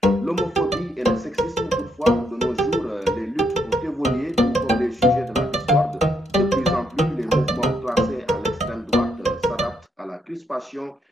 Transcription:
<<
  \new Staff \with { instrumentName = "Harpsichord" } { \time 6/8 \key c \dorian \tempo 4. = 61 bes'8 a'16 g'16 d''8 c''8 bes'16 a'16 c''8 | bes'8 a'16 g'16 a'8 bes'8 g'16 a'16 bes'8 | ees''8 d''16 c''16 g''8 f''8 ees''16 d''16 f''8 | ees''8 d''16 c''16 d''8 ees''8 c''16 d''16 ees''8 |
\key bes \major c''8 bes'16 a'16 ees''8 d''8 c''16 bes'16 d''8 | }
  \new Staff \with { instrumentName = "Harpsichord" } { \clef bass \time 6/8 \key c \dorian g,4. a,4. | bes,2. | c8 bes,8 a,8 b,8 c8 d8 | ees8 g8 f8 ees8 d8 c8 |
\key bes \major a,4. bes,4. | }
>>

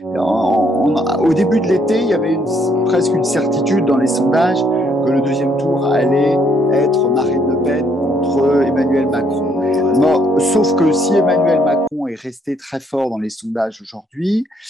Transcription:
<<
  \new Staff \with { instrumentName = "French horn" } { \time 3/4 \key fis \major \tempo 4 = 76 r4 ais'4 gis'4 | fis'4 cis'4. r8 | r4 gis'4 fis'4 | eis'4 cis'4. r8 |
fis'4 ais'4 dis''4 | }
  \new Staff \with { instrumentName = "French horn" } { \time 3/4 \key fis \major cis'8 ais8 ais4 cis'8 dis'8 | cis'4 cis'4 ais8 dis'8 | cis'4 cis'4 dis'8 r8 | cis'8 b8 cis'4 cis'4 |
cis'2. | }
  \new Staff \with { instrumentName = "French horn" } { \clef bass \time 3/4 \key fis \major fis4 dis4 eis4 | fis4 gis4 fis4 | eis4 eis8 fis8 gis4~ | gis8 r8 ais4 gis4 |
ais2. | }
  \new Staff \with { instrumentName = "French horn" } { \clef bass \time 3/4 \key fis \major fis,2 gis,4 | ais,2 b,4 | cis2~ cis8 r8 | eis,2. |
fis,2. | }
>>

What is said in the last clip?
Au début de l'été, il y avait une, presque une certitude dans les sondages que le deuxième tour allait être Marine Le Pen contre Emmanuel Macron. Bon, sauf que si Emmanuel Macron est resté très fort dans les sondages aujourd'hui,